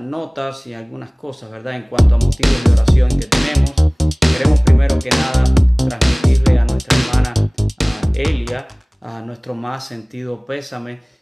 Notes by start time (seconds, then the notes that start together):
1.99 F#1, kick, closed hi-hat
2.21 F#1, closed hi-hat
2.32 closed hi-hat
2.43 F#1, snare, closed hi-hat
2.66 F#1, kick, open hi-hat
2.77 closed hi-hat
2.88 F#1, kick, closed hi-hat
3.10 F#1, closed hi-hat
3.22 closed hi-hat
3.33 F#1, snare, clap, closed hi-hat
3.55 C#2, closed hi-hat
3.66 closed hi-hat
3.78 D#2, closed hi-hat
4.00 D#2, closed hi-hat
4.11 closed hi-hat
4.22 D#2, snare, closed hi-hat
4.45 D#2, kick, open hi-hat
4.56 closed hi-hat
4.67 D#2, kick, closed hi-hat
4.90 D#2, closed hi-hat
5.01 closed hi-hat
5.12 D#2, snare, clap, closed hi-hat
5.34 C2, closed hi-hat
5.46 closed hi-hat
5.57 kick, closed hi-hat
5.79 C2, closed hi-hat
5.90 closed hi-hat
6.01 C2, snare, closed hi-hat
6.24 C2, kick, open hi-hat
6.35 closed hi-hat
6.46 C2, kick, closed hi-hat
6.69 C2, closed hi-hat
6.80 closed hi-hat
6.91 C2, snare, clap, closed hi-hat
7.13 G#1, closed hi-hat
7.25 closed hi-hat
7.36 G#1, closed hi-hat
7.58 G#1, closed hi-hat
7.70 closed hi-hat
7.80 G#1, snare, closed hi-hat
8.03 G#1, kick, closed hi-hat
8.14 closed hi-hat
8.25 G#1, kick, clap, closed hi-hat
8.48 G#1, clap, closed hi-hat
8.59 closed hi-hat
8.70 G#1, clap, closed hi-hat
8.81 clap
8.92 G1, clap, open hi-hat
9.04 clap